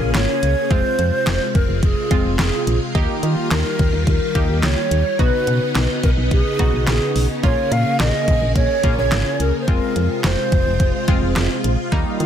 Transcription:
Already playing: C#3 A#3 C#4 F4 G#4 A#4
0.01 A#1
0.14 G#1 C#5, snare, clap, closed hi-hat
0.43 C#2, closed hi-hat
0.70 F1 C3 G#3 C4 F4 C5, kick, closed hi-hat
0.99 F2, closed hi-hat
1.27 F1, snare, clap, closed hi-hat
1.55 F1 A#4, kick, closed hi-hat
1.69 F1
1.83 F1 G#4, kick, closed hi-hat
2.11 F1 G#3 C4 F4, kick, closed hi-hat
2.25 F1
2.39 F1 G#4, snare, clap, closed hi-hat
2.67 A#1, closed hi-hat
2.95 D#2 D#3 G3 A#3 D#4 G4, kick, closed hi-hat
3.23 D#3 F4, closed hi-hat
3.51 D#2 A#4, snare, clap, closed hi-hat
3.79 D#2, kick, closed hi-hat
3.93 D#2
4.07 D#2 A#4, kick, closed hi-hat
4.35 D#2 A#3 D#4 G4, kick, closed hi-hat
4.49 D#2
4.63 C#2 C#5, snare, clap, closed hi-hat
4.91 D#2, closed hi-hat
5.19 B1 C#3 B3 D#4 F#4 B4, kick, closed hi-hat
5.47 B2, closed hi-hat
5.75 B1, snare, clap, closed hi-hat
6.03 B1 A#4, kick, closed hi-hat
6.17 B1
6.31 B1 G#4, kick, closed hi-hat
6.59 B1 B3 D#4 F#4, kick, closed hi-hat
6.73 B1
6.87 A#1 G#4, snare, clap, closed hi-hat
7.15 B1, open hi-hat
7.43 A#1 A#3 C#4 F4 G#4 C#5, kick, closed hi-hat
7.71 A#2 F5, closed hi-hat
7.99 A#1 D#5, snare, clap, closed hi-hat
8.28 A#1, kick, closed hi-hat
8.42 A#1
8.56 A#1 C#5, kick, closed hi-hat
8.84 A#1 A#3 C#4 F4, kick, closed hi-hat
8.98 A#1 C#5
9.12 G#1, snare, clap, closed hi-hat
9.40 C#2 A#4, closed hi-hat
9.61 C5
9.68 F1 C3 G#3 C4 F4 A#4, kick, closed hi-hat
9.96 F2, closed hi-hat
10.24 F1 C5, snare, clap, closed hi-hat
10.52 F1, kick, closed hi-hat
10.66 F1
10.80 F1, kick, closed hi-hat
11.08 F1 G#3 C4 F4, kick, closed hi-hat
11.22 F1
11.36 F1, snare, clap, closed hi-hat
11.64 A#1, closed hi-hat
11.92 D#2 D#3 G3 A#3 D#4, kick, closed hi-hat
12.20 D#3 F4, closed hi-hat

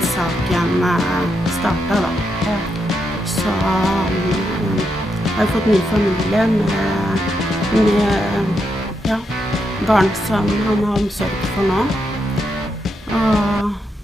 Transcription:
0.03 B1 B2, snare, crash
0.07 F#3 B3
0.28 snare
0.39 floor tom
0.51 A1 A2 E3 A3, kick, snare, crash
0.76 A1 A2 E3
0.98 D2 D3 A3 D4, snare, crash
1.23 A1 A2 E3
1.46 F2 F3 C4 F4, snare, crash
1.69 E2 E3 B3 E4, kick
1.94 snare, crash
2.18 A1 A2 E3 A3, kick
2.41 A1 A2 E3 A3, kick, snare, crash
2.66 A1 A2 E3
2.89 D2 D3 A3 D4, snare, crash
3.15 A1 A2 E3
3.37 F2 F3 C4 F4, snare, crash
3.61 E2 E3 B3 E4, kick
3.83 snare, crash
4.08 A1 A2 E3 A3, kick
4.31 A1 A2 E3 A3, kick, snare, crash
4.55 A1 A2 E3
4.78 D2 D3 A3 D4, snare, crash
5.02 A1 A2 E3
5.25 F2 F3 C4 F4, snare, crash
5.49 E2 E3 B3 E4, kick
5.73 snare, crash
5.96 A1 A2 E3 A3, kick
6.19 A1 A2 E3 A3, kick, snare, crash
6.43 A1 A2 E3
6.67 D2 D3 A3 D4, snare, crash
6.92 A1 A2 E3
7.15 F2 F3 C4 F4, snare
7.27 snare
7.39 E2 E3 B3 E4, snare
7.50 snare
7.62 B1 B2 F#3 B3, snare
7.74 snare
7.86 snare
7.98 snare
8.09 A1 A2 E3 A3, kick, snare, crash
8.33 A1 A2 E3
8.57 C2 C3 G3 C4, kick, snare, crash
9.04 kick, snare, crash
9.29 B1 B2 F#3 B3
9.53 kick, snare, crash
9.75 G1 G2 D3
9.79 G3
10.00 A1 A2 E3 A3, kick, snare, crash
10.23 A1 A2 E3
10.48 C2 C3 G3 C4, kick, snare, crash
10.96 kick, snare, crash
11.19 B1 B2 F#3 B3
11.43 kick, snare, crash
11.67 G1 G2 D3 G3
11.89 C2 C3 G3 C4, kick, snare, crash
12.13 C2 C3 G3
12.37 D2 D3 A3 D4, kick, snare, crash
12.85 kick, snare, crash
13.09 D2 D3 A3 D4
13.33 kick, snare, crash
13.57 A1 A2

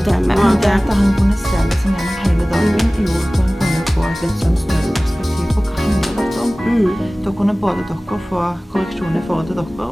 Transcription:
Already playing: G#5
0.09 A#1 A#3 C#4 F4 G#4 A#4 F5 C#6, kick, closed hi-hat, tambourine
0.23 muted clean electric guitar stroke, closed hi-hat
0.36 D#2 C#4 G#4 A#4, open hi-hat, tambourine
0.50 A#3 C#4 F4 G#4, closed hi-hat, tambourine
0.63 A#1, kick, clap, closed hi-hat, tambourine
0.78 closed hi-hat
0.91 A#1, open hi-hat, tambourine
1.04 closed hi-hat, tambourine
1.17 A#2, muted clean electric guitar stroke, kick, closed hi-hat, tambourine
1.31 closed hi-hat
1.44 A#1 C#4 G#4 C#5, open hi-hat, tambourine
1.59 G#1, closed hi-hat, tambourine
1.71 kick, clap, closed hi-hat, tambourine
1.86 C#4 G#4 C#5, closed hi-hat
1.98 B3 C#4 F4 B4 F5, open hi-hat, tambourine
2.12 closed hi-hat, tambourine
2.25 C#2 B3 D#4 F4 G#4, kick, closed hi-hat, tambourine
2.39 muted clean electric guitar stroke, closed hi-hat
2.52 F2 C#4 F4 A#4, open hi-hat, tambourine
2.66 B3 D#4 F4 G#4, closed hi-hat, tambourine
2.80 C#2, kick, clap, closed hi-hat, tambourine
2.94 closed hi-hat
3.06 C#2, open hi-hat, tambourine
3.21 closed hi-hat, tambourine
3.33 F2, muted clean electric guitar stroke, kick, closed hi-hat, tambourine
3.48 closed hi-hat
3.60 C#3 C#4 F4 G#4, open hi-hat, tambourine
3.75 closed hi-hat, tambourine
3.87 kick, clap, closed hi-hat, tambourine
4.02 C#4 F4 A#4, closed hi-hat
4.15 open hi-hat, tambourine
4.29 G#2, closed hi-hat, tambourine
4.41 D#2 A#3 C#4 F4 G4 A#4 D#5 G5 C#6, kick, closed hi-hat, tambourine
4.56 muted clean electric guitar stroke, closed hi-hat
4.69 G2 D#4 G4 C#5, kick, open hi-hat, tambourine
4.82 A#3 C#4 F4 G4, closed hi-hat, tambourine
4.96 D#2, kick, clap, closed hi-hat, tambourine
5.11 closed hi-hat
5.23 D#2, open hi-hat, tambourine
5.37 closed hi-hat, tambourine
5.50 A#1, muted clean electric guitar stroke, kick, closed hi-hat, tambourine
5.64 closed hi-hat
5.77 D#2 A#3 C#4 D#4 F4 G4 C#5, open hi-hat, tambourine
5.91 C#2, closed hi-hat, tambourine
6.03 clap, closed hi-hat, tambourine
6.17 A#3 C#4 D#4 F4 G4 A#4, closed hi-hat
6.31 open hi-hat, tambourine
6.45 closed hi-hat, tambourine
6.57 G#2 F#3 B3 D#4 F#4 G#4 B4 D#5 F#5 B5
6.86 F#4 G#4 C#5
6.98 G#2 F#3 B3 D#4
7.26 muted clean electric guitar stroke
7.39 muted clean electric guitar stroke
7.66 F#4 G#4 B4
8.07 F#4 G#4 C#5
8.74 G#3 A#3 C#4 F4 G#4 A#4 C#5 F5 A#5
9.01 C#4 G#4 C#5
9.15 G#3 A#3 C#4 F4
9.43 muted clean electric guitar stroke
9.56 muted clean electric guitar stroke

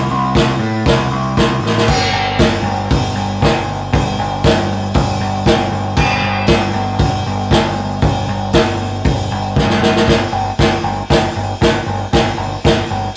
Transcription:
0.11 C2
0.35 C2, kick, snare, open hi-hat
0.59 A2
0.86 C2, kick, snare, open hi-hat
1.11 C2
1.37 C2, kick, snare, open hi-hat
1.62 A1, snare
1.78 snare
1.88 G1, kick, crash
2.12 G1
2.39 G1, kick, snare, open hi-hat
2.63 G1
2.90 G1, kick, open hi-hat
3.15 G1
3.41 G1, kick, snare, open hi-hat
3.93 G1, kick, open hi-hat
4.19 G1
4.44 G1, kick, snare, open hi-hat
4.94 G1, kick, open hi-hat
5.20 G1
5.46 G1, kick, snare, open hi-hat
5.71 G1
5.97 G1, kick, crash
6.22 G1
6.47 G1, kick, snare, open hi-hat
6.73 G1
6.99 G1, kick, open hi-hat
7.26 G1
7.51 G1, kick, snare, open hi-hat
8.02 G1, kick, open hi-hat
8.28 G1
8.53 G1, kick, snare, open hi-hat
9.05 G1, kick, open hi-hat
9.31 G1
9.56 G1, kick, snare
9.70 snare
9.81 G1, snare
9.96 snare
10.08 G1, kick, snare, open hi-hat
10.32 G1
10.59 G1, kick, snare, open hi-hat
10.83 G1
11.10 G1, kick, snare, open hi-hat
11.36 G1
11.61 G1, kick, snare, open hi-hat
11.86 G1
12.13 G1, kick, snare, open hi-hat
12.37 G1
12.64 G1, kick, snare, open hi-hat
12.91 G1

